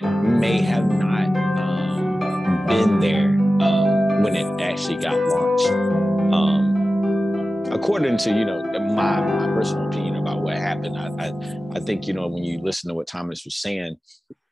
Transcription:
0.00 2.66 G2 medium
0.00 0.66 C4 soft
0.00 2.71 A4 medium
0.00 1.34 C5 medium
0.24 2.72 D3 soft
0.45 2.71 F#3 soft
0.67 1.54 C4 soft
0.90 1.33 D4 soft
1.11 1.96 F#4 soft
1.34 1.76 D4 soft
1.34 2.73 C5 medium
1.56 2.43 C4 soft
1.77 2.20 D4 soft
1.97 2.71 F#4 soft
2.21 3.60 D4 soft
2.21 2.67 D5 medium
2.44 2.71 C4 soft
2.67 5.63 G2 medium
2.67 4.08 D5 medium
2.92 5.68 D3 soft
3.14 6.17 G3 medium
3.39 4.33 B3 soft
3.61 4.08 D4 soft
3.61 4.43 E5 medium
3.85 4.83 G4 soft
4.09 4.57 D4 medium
4.09 5.67 D5 medium
4.34 5.36 B3 soft
4.58 5.09 D4 soft
4.84 7.02 G4 soft
5.10 5.67 D4 soft
5.10 5.67 B4 medium
5.37 5.68 B3 medium
5.64 9.33 G2 medium
5.64 9.33 C5 medium
5.90 9.33 E3 soft
6.18 9.07 G3 soft
6.46 7.63 C4 soft
6.75 7.33 E4 soft
7.03 8.28 G4 soft
7.34 7.96 E4 soft
7.64 8.96 C4 soft
7.97 8.63 E4 soft
8.29 9.26 G4 soft
8.64 9.33 E4 soft
8.97 12.74 G1 soft
8.97 9.33 C4 soft
9.03 12.74 D2 soft
9.09 12.65 G3 soft
9.16 12.59 B3 soft
9.21 12.65 D4 soft
9.28 12.71 G4 soft

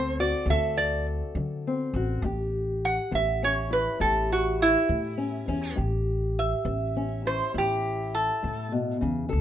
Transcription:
0.00 0.32 D2 medium
0.00 0.12 F#3 medium
0.00 1.65 C4 medium
0.00 0.50 A4 medium
0.00 0.18 C5 medium
0.20 1.95 F#4 medium
0.20 0.47 D5 medium
0.46 1.20 D2 medium
0.46 1.01 D3 medium
0.50 2.25 A4 medium
0.50 0.77 E5 medium
0.77 1.06 D5 medium
1.35 1.85 D3 medium
1.35 1.89 F#3 soft
1.67 2.22 C4 medium
1.94 2.19 A1 medium
1.94 2.21 F#4 medium
2.22 2.97 A1 medium
2.22 2.77 A2 medium
2.22 4.00 G4 medium
2.85 3.13 F#5 medium
3.11 3.86 A1 medium
3.11 3.65 E3 medium
3.11 3.42 E5 medium
3.43 5.16 C#4 medium
3.43 3.72 C#5 medium
3.71 5.74 E4 medium
3.71 4.01 B4 medium
4.00 4.75 A1 medium
4.00 4.53 A2 medium
4.00 5.74 G4 medium
4.00 4.30 A4 medium
4.32 4.60 F#4 medium
4.62 5.75 E4 loud
4.89 5.38 A2 medium
4.89 5.42 E3 medium
5.18 5.47 C#4 medium
5.48 5.73 E2 medium
5.48 5.74 C#4 medium
5.76 6.52 A1 medium
5.76 6.30 A2 medium
5.76 9.28 G4 medium
6.39 7.24 E5 medium
6.65 7.40 A1 medium
6.65 7.19 E3 medium
6.97 9.29 C#4 medium
7.25 7.53 E4 soft
7.25 7.55 C5 medium
7.54 8.29 A1 medium
7.54 8.08 A2 medium
7.54 9.28 E4 medium
7.54 8.14 G4 medium
8.15 8.71 A4 medium
8.43 8.72 A2 soft
8.43 8.93 A2 medium
8.72 9.00 B2 medium
9.01 9.27 E2 medium
9.01 9.28 C#3 medium
9.29 9.40 D2 medium
9.29 9.40 D3 medium
9.29 9.40 A4 medium

